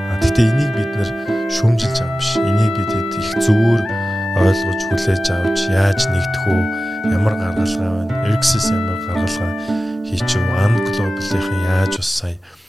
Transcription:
0.00 0.20 G2 medium
0.00 1.25 G4 medium
0.21 0.70 G3 soft
0.21 0.70 E4 medium
0.73 1.23 G3 soft
0.73 1.23 E4 soft
1.26 1.78 G3 soft
1.26 1.78 E4 medium
1.26 1.61 C5 medium
1.79 2.33 C3 medium
1.79 3.34 E5 medium
2.35 2.82 G3 medium
2.35 2.82 E4 medium
2.87 3.33 G3 soft
2.87 3.34 E4 medium
3.33 3.83 G3 medium
3.33 3.83 E4 medium
3.33 3.87 G5 medium
3.85 4.39 G2 medium
3.85 4.92 A5 medium
4.40 4.88 G3 soft
4.40 4.88 E4 medium
4.90 5.39 G3 soft
4.90 5.39 E4 soft
4.90 5.96 G5 medium
5.44 5.92 G3 medium
5.44 5.92 E4 medium
5.95 6.48 C3 medium
5.95 7.82 F#5 loud
6.50 6.99 A3 soft
6.50 6.99 D4 medium
7.04 7.53 A3 soft
7.04 7.53 D4 soft
7.56 8.06 A3 soft
7.56 8.06 D4 medium
8.09 8.62 C3 medium
8.09 9.17 E5 medium
8.63 9.12 A3 soft
8.63 9.12 D4 soft
9.14 9.63 A3 soft
9.14 9.63 D4 soft
9.14 9.67 D5 medium
9.68 10.17 A3 soft
9.68 10.17 D4 soft
10.20 10.74 B2 medium
10.20 11.05 D5 medium
10.75 11.27 G3 soft
10.75 11.26 D4 medium
11.04 11.32 C5 medium
11.30 11.81 G3 soft
11.30 11.81 D4 soft
11.30 11.96 B4 medium
11.86 11.96 G3 soft
11.86 11.96 D4 soft

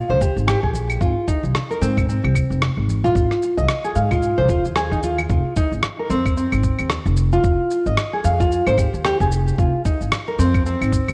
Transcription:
0.09 0.26 C#2 loud
0.09 0.20 C5 medium
0.09 high conga medium
0.09 low conga medium
0.21 0.36 G4 medium
0.21 kick loud
0.21 muted conga medium
0.21 shaker medium
0.36 0.53 G#1 medium
0.36 high conga soft
0.36 shaker soft
0.48 0.62 G4 loud
0.48 cross-stick medium
0.48 shaker soft
0.63 0.95 A#1 medium
0.63 0.70 G#4 medium
0.63 kick medium
0.74 muted conga soft
0.74 shaker medium
0.90 claves medium
0.90 shaker soft
1.01 1.12 G#1 loud
1.01 1.27 F4 medium
1.01 kick loud
1.01 shaker soft
1.28 1.43 D#4 loud
1.28 kick medium
1.28 shaker medium
1.44 1.51 C2 medium
1.44 muted conga medium
1.44 shaker soft
1.55 cross-stick medium
1.55 shaker soft
1.70 1.80 A#4 medium
1.70 shaker soft
1.81 2.16 G#2 medium
1.81 2.07 C4 loud
1.81 shaker medium
1.97 kick loud
1.97 low conga medium
1.97 claves medium
1.97 shaker soft
2.09 2.61 C4 medium
2.09 shaker soft
2.24 2.41 C2 medium
2.24 muted conga medium
2.24 high conga medium
2.24 claves medium
2.35 kick medium
2.35 claves medium
2.35 shaker medium
2.50 2.67 F1 medium
2.50 shaker soft
2.62 cross-stick loud
2.62 shaker soft
2.77 3.09 G#1 medium
2.88 high conga medium
2.88 shaker medium
3.04 3.56 F4 loud
3.04 low conga medium
3.04 shaker soft
3.15 3.26 G#1 medium
3.15 kick loud
3.15 shaker soft
3.31 cross-stick soft
3.31 shaker soft
3.42 shaker medium
3.57 3.65 C2 medium
3.57 3.83 D#5 medium
3.57 muted conga medium
3.57 shaker soft
3.69 cross-stick loud
3.69 shaker soft
3.84 3.95 G#4 medium
3.84 shaker soft
3.96 4.30 G#2 medium
3.96 4.10 F5 medium
3.96 shaker medium
4.11 4.36 F4 loud
4.11 kick loud
4.11 low conga medium
4.11 claves medium
4.11 shaker soft
4.22 shaker soft
4.38 4.48 C2 medium
4.38 4.48 C5 loud
4.38 high conga medium
4.38 low conga medium
4.48 4.60 F1 medium
4.48 4.63 F4 loud
4.48 kick loud
4.48 muted conga medium
4.48 shaker medium
4.64 5.24 D#2 medium
4.64 high conga soft
4.64 shaker soft
4.76 4.91 G#4 medium
4.76 cross-stick loud
4.76 shaker soft
4.91 5.02 D#4 medium
4.91 kick medium
4.91 high conga medium
4.91 shaker soft
5.03 5.18 F4 loud
5.03 muted conga soft
5.03 shaker medium
5.18 muted conga soft
5.18 claves medium
5.18 shaker soft
5.29 5.40 F1 loud
5.29 5.55 F4 medium
5.29 kick loud
5.29 shaker soft
5.56 5.71 D#4 loud
5.56 kick loud
5.56 shaker medium
5.71 5.79 G#1 medium
5.71 shaker soft
5.83 cross-stick loud
5.83 shaker soft
5.99 6.09 A#4 medium
6.09 6.44 F2 medium
6.09 6.36 C4 loud
6.09 shaker medium
6.25 kick loud
6.25 claves medium
6.25 shaker soft
6.37 6.89 C4 medium
6.37 shaker soft
6.52 6.69 G#1 medium
6.52 claves medium
6.52 shaker soft
6.63 kick medium
6.63 shaker medium
6.79 6.96 D#2 medium
6.79 claves medium
6.79 shaker soft
6.90 cross-stick loud
6.90 shaker soft
7.06 7.38 F1 loud
7.06 shaker soft
7.17 shaker medium
7.32 7.85 F4 loud
7.32 shaker soft
7.44 7.54 F1 medium
7.44 kick loud
7.44 shaker soft
7.71 shaker medium
7.86 7.94 G#1 medium
7.86 8.12 D#5 medium
7.86 shaker soft
7.97 cross-stick loud
7.97 shaker soft
8.13 8.24 G#4 medium
8.24 8.59 F2 medium
8.24 8.38 F5 medium
8.24 shaker medium
8.40 8.65 F4 loud
8.40 kick loud
8.40 shaker soft
8.51 shaker soft
8.66 8.83 G#1 loud
8.66 8.77 C5 loud
8.66 claves medium
8.66 shaker soft
8.78 8.93 G4 medium
8.78 kick loud
8.78 claves medium
8.78 shaker medium
8.93 9.10 D#2 medium
8.93 shaker soft
9.05 9.19 G4 loud
9.05 cross-stick loud
9.05 shaker soft
9.20 9.53 F1 medium
9.20 9.27 G#4 medium
9.20 kick medium
9.20 shaker soft
9.32 shaker medium
9.48 shaker soft
9.58 9.69 F1 loud
9.58 9.84 F4 medium
9.58 kick loud
9.58 shaker soft
9.85 10.00 D#4 loud
9.85 kick loud
9.85 shaker medium
10.01 10.08 G#1 medium
10.01 shaker soft
10.12 cross-stick loud
10.12 shaker soft
10.28 10.38 A#4 medium
10.38 10.73 F2 loud
10.38 10.64 C4 loud
10.38 shaker medium
10.54 kick loud
10.54 claves medium
10.54 shaker soft
10.66 11.13 C4 medium
10.66 shaker soft
10.81 10.98 G#1 loud
10.81 claves medium
10.81 shaker soft
10.92 kick medium
10.92 shaker medium
11.08 11.13 D#2 medium
11.08 claves medium
11.08 shaker soft

